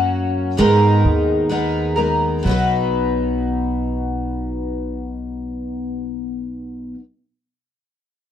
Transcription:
Already playing: upright bass F#2, twelve-string acoustic guitar F#3 A#3 C#4 F#4
0.57 twelve-string acoustic guitar G#2 D#3 G#3 B3 D#4 A#4, upright bass G#2
1.05 upright bass D#2
1.49 twelve-string acoustic guitar G#3 B3 D#4 A#4
1.96 twelve-string acoustic guitar G#3 B3 D#4 A#4
2.43 upright bass B1, twelve-string acoustic guitar B2 F#3
2.47 twelve-string acoustic guitar B3 D#4 B4

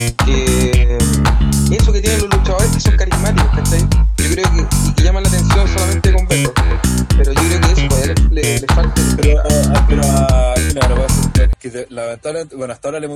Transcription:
0.07 muted slap bass stroke, closed hi-hat
0.20 slap bass C#2, kick, clap, closed hi-hat
0.34 cross-stick
0.47 slap bass B1, open hi-hat
0.61 closed hi-hat
0.73 slap bass B2, kick, closed hi-hat
1.00 slap bass C#2, open hi-hat
1.13 closed hi-hat
1.26 kick, clap, closed hi-hat
1.40 slap bass C#2
1.53 open hi-hat
1.66 closed hi-hat
1.79 slap bass F#1, kick, closed hi-hat
2.06 slap bass D#2, open hi-hat
2.19 muted slap bass stroke, closed hi-hat
2.32 slap bass F#1, kick, clap, closed hi-hat
2.46 cross-stick
2.59 slap bass E1, open hi-hat
2.73 closed hi-hat
2.85 slap bass E2, kick, closed hi-hat
3.12 slap bass F#1, clap, open hi-hat
3.26 closed hi-hat
3.39 kick, clap, closed hi-hat
3.52 slap bass F#1
3.65 open hi-hat
3.79 closed hi-hat
3.92 slap bass G#1, kick, closed hi-hat
4.18 slap bass D#2, open hi-hat
4.32 muted slap bass stroke, closed hi-hat
4.45 slap bass G#1, kick, clap, closed hi-hat
4.59 cross-stick
4.71 slap bass F#1, open hi-hat
4.85 closed hi-hat
4.98 slap bass F#2, kick, closed hi-hat
5.24 slap bass G#1, open hi-hat
5.38 closed hi-hat
5.51 kick, clap, closed hi-hat
5.65 slap bass E2
5.78 open hi-hat
5.92 closed hi-hat
6.04 slap bass E2, kick, closed hi-hat
6.18 closed hi-hat
6.31 slap bass C#3, open hi-hat
6.44 muted slap bass stroke, cross-stick, closed hi-hat
6.57 slap bass E2, kick, clap, closed hi-hat
6.71 cross-stick
6.84 slap bass B1, open hi-hat
6.98 closed hi-hat
7.10 slap bass B1, kick, closed hi-hat
7.24 closed hi-hat
7.37 slap bass E2, cross-stick, clap, open hi-hat
7.51 closed hi-hat
7.63 kick, clap, closed hi-hat
7.77 slap bass C#3
7.90 slap bass E1, open hi-hat
8.04 slap bass E2, closed hi-hat
8.17 slap bass C#2, kick, closed hi-hat
8.43 slap bass A#2, open hi-hat
8.57 muted slap bass stroke, closed hi-hat
8.70 slap bass C#2, kick, clap, closed hi-hat
8.84 cross-stick
8.96 slap bass B1, open hi-hat
9.10 closed hi-hat
9.23 slap bass B2, kick, closed hi-hat
9.49 slap bass C#2, open hi-hat
9.63 closed hi-hat
9.76 kick, clap, closed hi-hat
9.89 slap bass C#2
10.03 open hi-hat
10.17 closed hi-hat
10.29 slap bass F#1, kick, closed hi-hat
10.56 slap bass D#2, open hi-hat
10.69 muted slap bass stroke, closed hi-hat
10.82 slap bass F#1, kick, clap, closed hi-hat
10.96 cross-stick
11.09 slap bass E1, open hi-hat
11.23 closed hi-hat
11.35 slap bass E2, kick, closed hi-hat

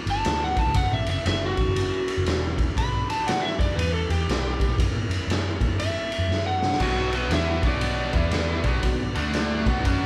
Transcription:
Already playing: tonewheel organ B3 F4 A4
0.06 picked electric bass G1, ride
0.11 electric slide guitar A5
0.25 picked electric bass D2, snare, ride
0.44 electric slide guitar F#5
0.57 electric slide guitar A5, kick, ride
0.66 picked electric bass C#2
0.74 picked electric bass F#1, tonewheel organ C#4 E4 A#4, electric slide guitar F#5, kick, ride
0.92 picked electric bass A#1, electric slide guitar E5
1.06 picked electric bass F#1, electric slide guitar E5, ride
1.25 picked electric bass F#1, electric slide guitar E5, snare, ride
1.45 electric slide guitar F#4
1.57 picked electric bass A#1, kick, ride
1.66 picked electric bass F#1
1.76 ride
2.08 ride
2.18 picked electric bass F#1
2.26 picked electric bass E1, snare, ride
2.58 kick, ride
2.76 picked electric bass B1, tonewheel organ D4 F#4 B4, electric slide guitar B5, kick, ride
3.10 electric slide guitar A5, ride
3.27 electric slide guitar F#5, snare, ride
3.42 electric slide guitar E5, snare
3.59 picked electric bass F#2, electric slide guitar D5, kick, ride
3.76 picked electric bass E2, tonewheel organ E4 G4 B4, electric slide guitar B4, ride
3.94 electric slide guitar A4
4.09 picked electric bass E2, electric slide guitar G4, ride
4.28 picked electric bass B1, snare, ride
4.60 kick, ride
4.69 picked electric bass B1
4.77 picked electric bass F#2, tonewheel organ E4 A#4 C#5, kick, ride
4.93 picked electric bass A#2
5.09 picked electric bass F#2, ride
5.27 picked electric bass F#2, ride
5.31 snare
5.60 picked electric bass A#2, kick, ride
5.68 picked electric bass F#2
5.80 electric slide guitar E5, ride
6.12 ride
6.19 picked electric bass F#2
6.28 picked electric bass F#2, snare
6.47 electric slide guitar F#5
6.62 snare
6.73 snare
6.80 picked electric bass B1, distorted electric guitar B2 F#3 B3, tonewheel organ D4 B4, electric slide guitar F#4, kick, crash
7.13 electric slide guitar B4, ride
7.30 picked electric bass E2, distorted electric guitar E3 B3 E4, electric slide guitar E5, snare, ride
7.63 picked electric bass B1, distorted electric guitar B2 F#3 B3, kick, ride
7.67 electric slide guitar D5
7.81 ride
8.13 picked electric bass E2, distorted electric guitar E3 B3 E4, tonewheel organ B3 E4 B4, kick, ride
8.31 snare, ride
8.64 picked electric bass B1, distorted electric guitar B2 F#3 B3, tonewheel organ D4 F#4 B4, kick, ride
8.82 picked electric bass B1, distorted electric guitar B2 F#3, kick, ride
9.14 picked electric bass D2, distorted electric guitar D3 A3 D4, tonewheel organ D4 A4 D5, ride
9.33 snare, ride
9.65 picked electric bass B1, distorted electric guitar B2 F#3 B3, tonewheel organ F#4 B4 D5, kick, ride
9.85 picked electric bass F#2, distorted electric guitar F#3 C#4 F#4, kick, ride

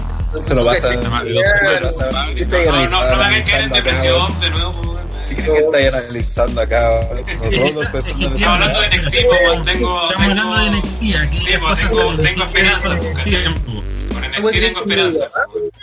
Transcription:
Already playing: detuned saw bass E1
0.10 cross-stick
0.20 kick
0.36 detuned saw bass E1, closed hi-hat
0.47 detuned saw bass E1, kick, closed hi-hat
0.74 detuned saw bass G1
0.91 closed hi-hat
1.02 detuned saw bass B1, snare, closed hi-hat
1.46 kick, closed hi-hat
1.56 closed hi-hat
1.73 cross-stick
1.84 kick
2.00 detuned saw bass E1, kick, closed hi-hat
2.11 detuned saw bass B1, snare, closed hi-hat
2.55 closed hi-hat
2.65 detuned saw bass G1, kick, closed hi-hat
2.92 detuned saw bass G1
3.09 kick, closed hi-hat
3.20 detuned saw bass E2, snare, closed hi-hat
3.37 closed hi-hat
3.47 kick
3.64 detuned saw bass G1, closed hi-hat
3.74 closed hi-hat
3.91 detuned saw bass E2, closed hi-hat
4.19 cross-stick, snare, closed hi-hat
4.29 snare, closed hi-hat
4.46 cross-stick
4.56 kick
4.73 detuned saw bass G1, closed hi-hat
4.83 detuned saw bass E1, kick, closed hi-hat
5.10 detuned saw bass G1
5.28 closed hi-hat
5.38 detuned saw bass B1, snare, closed hi-hat
5.82 kick, closed hi-hat
5.93 closed hi-hat
6.10 cross-stick
6.20 kick
6.37 detuned saw bass E1, kick, closed hi-hat
6.47 detuned saw bass B1, snare, closed hi-hat
6.92 closed hi-hat
7.02 detuned saw bass G1, kick, closed hi-hat
7.29 detuned saw bass G1
7.46 kick, closed hi-hat
7.56 snare, closed hi-hat
7.84 detuned saw bass G1, kick
8.00 closed hi-hat
8.11 closed hi-hat
8.41 detuned saw bass F#1
8.55 cross-stick, snare, closed hi-hat
8.65 detuned saw bass E1, snare, closed hi-hat
8.82 cross-stick
8.93 kick
9.09 detuned saw bass E1, closed hi-hat
9.20 detuned saw bass E1, kick, closed hi-hat
9.47 detuned saw bass G1
9.64 closed hi-hat
9.74 detuned saw bass B1, snare, closed hi-hat
10.19 kick, closed hi-hat
10.29 closed hi-hat
10.46 cross-stick
10.56 kick
10.73 detuned saw bass E1, kick, closed hi-hat
10.83 detuned saw bass B1, snare, closed hi-hat
10.88 closed hi-hat
10.92 closed hi-hat
10.96 closed hi-hat
11.27 closed hi-hat
11.38 detuned saw bass G1, kick, closed hi-hat
11.65 detuned saw bass G1
11.82 kick, closed hi-hat
11.92 detuned saw bass E1, snare, closed hi-hat
12.10 closed hi-hat
12.20 kick
12.37 closed hi-hat
12.47 closed hi-hat
12.65 closed hi-hat
12.74 detuned saw bass A1
12.91 detuned saw bass E2, cross-stick, snare, closed hi-hat
13.01 detuned saw bass E2, snare, closed hi-hat
13.19 cross-stick, closed hi-hat
13.29 detuned saw bass D2, kick
13.46 closed hi-hat
13.56 detuned saw bass E1, kick, closed hi-hat
13.84 detuned saw bass G1
14.00 closed hi-hat
14.11 detuned saw bass B1, snare, closed hi-hat
14.55 kick, closed hi-hat
14.65 closed hi-hat

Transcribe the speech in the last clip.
Se lo. ¿qué está No, no, no me hagan caer en depresión de nuevo, pues, weón. ¿Qué crees que estáis analizando acá? Estamos hablando de NXT, pues, weón, tengo- Estamos tengo- hablando de NXT, aquí Sí, pues, tengo- tengo esperanza, con pues, NXT tengo esperanza.